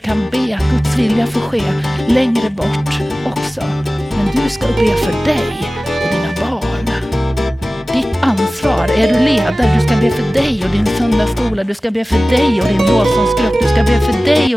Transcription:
0.08 D#2 D#3 G3 A#3 D4 G4
0.34 D#3 G3 A#3 D4 G4
0.58 D2 D3 G3 C4 D4 G4
0.85 D3 G3 C4 D4 G4
0.99 C4 D4 G4
1.09 G1 D3 F3 A#3 D4 G4
1.34 D3 F3 A#3 D4 G4
1.58 D2 D3 G3 C4 D4 G4
1.84 D3 G3 C4 D4 G4
1.98 C4 D4 G4
2.09 D#2 D#3 G3 A#3 D4 G4
2.35 D#3 G3 A#3 D4 G4
2.60 D2 D3 G3 C4 D4 G4
2.86 D3 G3 C4 D4 G4
3.00 C4 D4 G4
3.10 G1 D3 F3 A#3 D4 G4
3.36 D3 F3 A#3 D4 G4
3.60 D2 D3 G3 C4 D4 G4
3.85 D3 G3 C4 D4 G4
3.98 C4 D4 G4
4.10 G1 D3 F3 A#3 D4 G4
4.26 G4
4.36 D3 F3 A#3 D4 G4
4.61 A1 D3 F3 A#3 D4 G4 C5
4.77 A#4
4.86 G1 D3 F3 A#3 D4 G4
5.01 A#3 D4 G4 G#4
5.10 F1 F3 C4 D#4 G#4
5.25 D#4
5.37 F3 C4 D#4 F4 G#4
5.51 G4
5.61 E1 E3 B3 D4 G#4
5.76 B4
5.86 E3 B3 D4 G#4 D5
6.01 B3 D4 G#4
6.11 D#2 D#3 G3 A#3 D4 G4
6.36 D#3 G3 A#3 D4 G4
6.61 A#1 D#3 G3 A#3 D4 G4
6.87 D#3 G3 A#3 D4 G4
7.01 A#3 D4 G4
7.12 C2 C3 G3 A#3 E4 G4
7.37 C3 G3 A#3 E4 G4
7.61 G1 C3 G3 A#3 E4 G4
7.87 C3 G3 A#3 E4 G4
8.02 A#3 E4 G4
8.12 F2 F3 C4 D4 A4
8.28 A4
8.37 F3 C4 D4 A4
8.62 C2 F3 C4 D4 A4 D5
8.77 C5
8.88 F3 C4 D4 A4
9.01 C4 D4 A4 D#5
9.12 A1 D#3 G3 C4 G4 A4
9.27 D#4
9.37 D#3 G3 C4 G4 A4
9.52 F4
9.61 D2 D3 A3 C4 F#4 A4
9.77 A#4
9.88 D3 A3 C4 F#4 A4
10.01 C4 F#4 A4
10.10 G1 D3 F3 A#3 D4 G4
10.36 F1 D3 F3 A#3 D4 G4
10.61 G1 D3 F3 A#3 D4 G4
10.85 A1 D3 F3 A#3 D4 G4
11.00 A#3 D4 G4
11.11 A#1 F3 G#3 D4 F4 A#4
11.37 F3 G#3 D4 F4 A#4
12.11 D#2 D#3 F#3 C#4 D#4 A#4
12.15 F#4
12.29 A#4
12.37 D#3 F#3 C#4 D#4 A#4
12.61 B1 D#3 F#3 C#4 D#4 A#4
12.65 D#5
12.79 C#5
12.86 A#1 D#3 F#3 C#4 D#4 A#4
13.00 C#4 D#4 A#4
13.04 B4
13.11 G#1 D#3 F#3 B3 D#4 G#4
13.37 D#3 F#3 B3 D#4 G#4
13.53 A#4
13.61 C#2 C#3 G#3 B3 F4 G#4
13.86 C#3 G#3 B3 F4 G#4
14.02 B3 F4 G#4
14.12 F#2 C#3 F3 A#3 C#4 F#4
14.27 A#4
14.35 C#3 F3 A#3 C#4 F#4

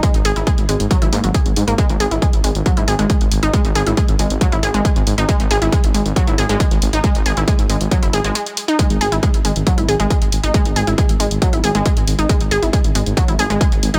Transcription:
0.03 G#3, kick, closed hi-hat
0.14 G#1, closed hi-hat
0.25 G#1 G#4, open hi-hat
0.36 G#1 E4, closed hi-hat
0.47 G#3, kick, closed hi-hat
0.58 G#1, closed hi-hat
0.69 G#1 G#3, open hi-hat
0.80 G#1, closed hi-hat
0.91 F#3, kick, closed hi-hat
1.02 G#1 E4, closed hi-hat
1.12 G#2 A#3, open hi-hat
1.24 G#1 F#3, closed hi-hat
1.34 G#4, kick, closed hi-hat
1.46 G#1, closed hi-hat
1.56 G#2, open hi-hat
1.67 G#1 A#3, closed hi-hat
1.78 G#3, kick, closed hi-hat
1.89 G#1, closed hi-hat
2.00 G#1 G#4, open hi-hat
2.11 G#1 E4, closed hi-hat
2.22 G#3, kick, closed hi-hat
2.33 G#1, closed hi-hat
2.44 G#1 G#3, open hi-hat
2.55 G#1, closed hi-hat
2.66 F#3, kick, closed hi-hat
2.77 G#1 E4, closed hi-hat
2.88 G#1 G#4, open hi-hat
2.99 G#1 G#3, closed hi-hat
3.10 G#3, kick, closed hi-hat
3.21 G#1, closed hi-hat
3.32 G#1, open hi-hat
3.43 G#1 D#4, closed hi-hat
3.53 G#3, kick, closed hi-hat
3.65 G#1, closed hi-hat
3.75 G#1 G#4, open hi-hat
3.86 G#1 E4, closed hi-hat
3.97 G#3, kick, closed hi-hat
4.08 G#1, closed hi-hat
4.19 G#1 G#3, open hi-hat
4.30 G#1, closed hi-hat
4.41 F#3, kick, closed hi-hat
4.52 G#1 E4, closed hi-hat
4.63 G#1 G#4, open hi-hat
4.74 G#1 G#3, closed hi-hat
4.85 G#3, kick, closed hi-hat
4.96 G#1, closed hi-hat
5.07 G#1, open hi-hat
5.18 G#1 D#4, closed hi-hat
5.29 G#3, kick, closed hi-hat
5.40 G#1, closed hi-hat
5.51 G#1 G#4, open hi-hat
5.62 G#1 E4, closed hi-hat
5.72 G#3, kick, closed hi-hat
5.83 G#1, closed hi-hat
5.94 G#1 G#3, open hi-hat
6.06 G#1, closed hi-hat
6.16 F#3, kick, closed hi-hat
6.27 G#1 E4, closed hi-hat
6.38 G#1 G#4, open hi-hat
6.49 G#1 G#3, closed hi-hat
6.60 G#3, kick, closed hi-hat
6.71 G#1, closed hi-hat
6.82 G#1, open hi-hat
6.93 G#1 D#4, closed hi-hat
7.04 G#3, kick, closed hi-hat
7.15 G#1, closed hi-hat
7.26 G#1 G#4, open hi-hat
7.37 G#1 E4, closed hi-hat
7.48 G#3, kick, closed hi-hat
7.59 G#1, closed hi-hat
7.69 G#1 G#3, open hi-hat
7.81 G#1, closed hi-hat
7.91 F#3, kick, closed hi-hat
8.02 F#1 E4, closed hi-hat
8.13 G#1 G#4, open hi-hat
8.24 G#1 G#3, closed hi-hat
8.35 G#3, closed hi-hat
8.46 closed hi-hat
8.57 open hi-hat
8.68 D#4, closed hi-hat
8.79 G#3, kick, closed hi-hat
8.90 G#1, closed hi-hat
9.01 G#1 G#4, open hi-hat
9.12 G#1 E4, closed hi-hat
9.23 G#3, kick, closed hi-hat
9.34 G#1, closed hi-hat
9.45 G#1 G#3, open hi-hat
9.56 G#1, closed hi-hat
9.67 F#3, kick, closed hi-hat
9.78 G#1 E4, closed hi-hat
9.88 G#1 G#4, open hi-hat
10.00 G#1 G#3, closed hi-hat
10.10 G#3, kick, closed hi-hat
10.21 G#1, closed hi-hat
10.32 G#1, open hi-hat
10.43 G#1 D#4, closed hi-hat
10.54 G#3, kick, closed hi-hat
10.65 G#1, closed hi-hat
10.76 G#1 G#4, open hi-hat
10.87 G#1 E4, closed hi-hat
10.98 G#3, kick, closed hi-hat
11.09 G#1, closed hi-hat
11.20 G#1 G#3, open hi-hat
11.31 G#1, closed hi-hat
11.42 F#3, kick, closed hi-hat
11.53 G#1 E4, closed hi-hat
11.64 G#1 G#4, open hi-hat
11.75 G#1 G#3, closed hi-hat
11.86 G#3, kick, closed hi-hat
11.97 G#1, closed hi-hat
12.07 G#1, open hi-hat
12.19 G#1 D#4, closed hi-hat
12.29 G#3, kick, closed hi-hat
12.40 G#1, closed hi-hat
12.51 G#1 G#4, open hi-hat
12.62 G#1 E4, closed hi-hat
12.73 G#3, kick, closed hi-hat
12.84 G#1, closed hi-hat
12.95 G#1 G#3, open hi-hat
13.06 G#1, closed hi-hat
13.17 F#3, kick, closed hi-hat
13.28 G#1 E4, closed hi-hat
13.39 G#1 G#4, open hi-hat
13.50 G#1 G#3, closed hi-hat
13.61 G#3, kick, closed hi-hat
13.72 G#1, closed hi-hat
13.83 G#1, open hi-hat
13.94 G#1 D#4, closed hi-hat

